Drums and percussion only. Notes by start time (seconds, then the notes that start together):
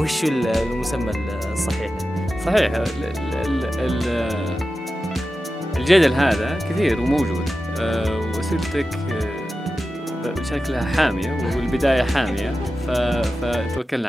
0.14 cabasa
0.26 cabasa
0.42 low conga, cabasa
0.54 kick, snare, cabasa
0.71 cabasa
0.83 cabasa
1.00 cabasa
1.13 kick, cabasa
1.30 cabasa
1.42 cabasa
1.59 low conga, cabasa
1.70 kick, snare, cabasa
1.88 cabasa
2.00 cabasa
2.16 low conga, cabasa
2.28 kick, cabasa
2.45 low conga, cabasa
2.57 cabasa
2.74 cabasa
2.86 kick, snare, cabasa
3.03 cabasa
3.15 cabasa
3.32 cabasa
3.43 kick, cabasa
3.61 cabasa
3.73 cabasa
3.89 low conga, cabasa
4.01 kick, snare, cabasa
4.18 cabasa
4.30 cabasa
4.47 cabasa
4.58 kick, cabasa
4.75 cabasa
4.87 cabasa
5.04 low conga, cabasa
5.16 kick, snare, cabasa
5.33 cabasa
5.45 cabasa
5.62 cabasa
5.74 kick, cabasa
5.90 cabasa
6.03 cabasa
6.19 low conga, cabasa
6.31 kick, snare, cabasa
6.48 cabasa
6.60 cabasa
6.77 low conga, cabasa
6.89 kick, cabasa
7.06 low conga, cabasa
7.18 cabasa
7.35 cabasa
7.47 kick, snare, cabasa
7.64 cabasa
7.76 cabasa
7.93 cabasa
8.05 kick, cabasa
8.22 cabasa
8.34 cabasa
8.50 low conga, cabasa
8.62 kick, snare, cabasa
8.80 cabasa
8.91 cabasa
9.08 cabasa
9.20 kick, cabasa
9.38 cabasa
9.49 cabasa
9.66 low conga, cabasa
9.78 kick, snare, cabasa
9.95 cabasa
10.07 cabasa
10.24 cabasa
10.36 kick, cabasa
10.53 cabasa
10.65 cabasa
10.81 low conga, cabasa
10.93 kick, snare, cabasa
11.10 cabasa
11.22 cabasa
11.39 low conga, cabasa
11.51 kick, cabasa
11.68 low conga, cabasa
11.80 cabasa
11.97 cabasa
12.09 kick, snare, cabasa
12.26 cabasa
12.38 cabasa
12.54 cabasa
12.66 kick, cabasa
12.83 cabasa
12.95 cabasa
13.12 low conga, cabasa
13.24 kick, snare, cabasa
13.41 cabasa
13.53 cabasa
13.70 cabasa